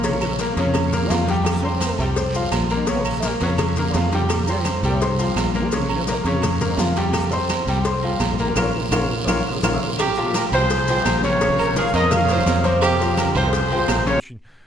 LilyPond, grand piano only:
\new Staff \with { instrumentName = "Grand piano" } { \time 4/4 \key f \minor \tempo 4 = 169 <des des' des''>4 <bes bes' bes''>8 <des des' des''>4 <bes bes' bes''>8 <f f' f''>8 <g g' g''>8~ | <g g' g''>8 <c' c'' c'''>4 <g g' g''>8 <c' c'' c'''>8 <f f' f''>4 <bes bes' bes''>8 | <des des' des''>4 <bes bes' bes''>8 <des des' des''>4 <bes bes' bes''>8 <f f' f''>8 <g g' g''>8~ | <g g' g''>8 <c' c'' c'''>4 <g g' g''>8 <c' c'' c'''>8 <f f' f''>4 <bes bes' bes''>8 |
<des des' des''>4 <bes bes' bes''>8 <des des' des''>4 <bes bes' bes''>8 <f f' f''>8 <g g' g''>8~ | <g g' g''>8 <c' c'' c'''>4 <g g' g''>8 <c' c'' c'''>8 <f f' f''>4 <bes bes' bes''>8 | <des' f' bes'>8 r8 <des' f' bes'>8 r8 <des' f' bes'>8 r8 <des' f' bes'>8 r8 | r8 <f f' g'>4 <f f' g''>4 <f f' g''>4 <des des' des''>8 |
<des des' des''>4 <f f' bes'>8 <f f' bes'>4 <f f' bes'>4 <c c' c''>8~ | <c c' c''>8 <f f' g'>4 <f f' g''>4 <f f' g''>4 <des des' des''>8 | }